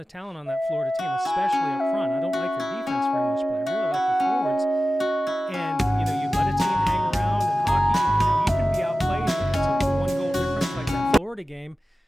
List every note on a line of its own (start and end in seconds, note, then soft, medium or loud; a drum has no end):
0.46 1.02 E5 medium
0.99 2.33 F#4 medium
0.99 1.28 F#5 medium
1.25 2.59 E4 medium
1.25 1.82 G#5 medium
1.52 2.86 C#4 medium
1.80 2.87 E5 medium
2.33 3.66 F#4 medium
2.60 3.93 E4 medium
2.87 4.19 C#4 medium
3.13 3.68 D#5 medium
3.66 5.00 F#4 medium
3.66 3.94 E5 medium
3.92 5.26 E4 medium
3.92 4.43 F#5 medium
4.20 5.53 C#4 medium
4.44 5.48 D#5 medium
5.00 6.60 F#4 medium
5.27 6.93 E4 medium
5.54 8.44 C#4 medium
5.79 6.04 G#1 medium
5.79 6.34 F#5 medium
5.79 kick medium
5.79 closed hi-hat medium
6.06 closed hi-hat medium
6.33 6.57 F#1 medium
6.33 7.67 G#4 medium
6.33 6.58 G#5 medium
6.33 kick medium
6.33 snare soft
6.33 closed hi-hat soft
6.59 7.94 F#4 medium
6.59 7.09 A#5 medium
6.59 snare medium
6.59 closed hi-hat medium
6.73 6.97 G#1 medium
6.87 8.20 D#4 medium
6.87 kick medium
6.87 closed hi-hat soft
7.13 7.38 G#1 medium
7.13 7.69 G#5 medium
7.13 kick medium
7.13 closed hi-hat medium
7.41 closed hi-hat medium
7.67 7.91 F#1 medium
7.67 9.95 G#4 medium
7.67 7.95 A#5 medium
7.67 kick medium
7.67 closed hi-hat soft
7.94 9.00 F#4 medium
7.94 8.50 B5 medium
7.94 snare medium
7.94 closed hi-hat medium
8.07 8.31 G#1 medium
8.20 9.33 D#4 medium
8.20 kick medium
8.20 closed hi-hat soft
8.47 8.71 F#1 medium
8.47 9.03 E5 medium
8.47 kick medium
8.47 closed hi-hat medium
8.74 closed hi-hat soft
9.00 9.25 E1 medium
9.00 10.34 F#4 medium
9.00 9.20 F#5 medium
9.00 kick medium
9.00 closed hi-hat soft
9.20 9.30 F#5 medium
9.27 10.60 E4 medium
9.27 9.57 E5 medium
9.27 snare medium
9.27 closed hi-hat medium
9.40 9.64 F#1 medium
9.54 10.88 C#4 medium
9.54 9.84 D#5 medium
9.54 kick medium
9.54 closed hi-hat soft
9.80 10.04 F#1 medium
9.80 10.62 C#5 medium
9.80 kick medium
9.80 closed hi-hat medium
10.08 snare soft
10.08 closed hi-hat medium
10.34 10.58 E1 medium
10.34 11.18 F#4 medium
10.34 closed hi-hat medium
10.61 11.18 E4 medium
10.61 snare medium
10.61 closed hi-hat medium
10.74 10.98 B1 medium
10.87 11.14 C#4 medium
10.87 kick medium
10.87 closed hi-hat soft
11.13 11.18 E2 medium
11.13 11.18 G#3 medium
11.13 11.18 C#4 medium
11.13 kick loud
11.13 closed hi-hat medium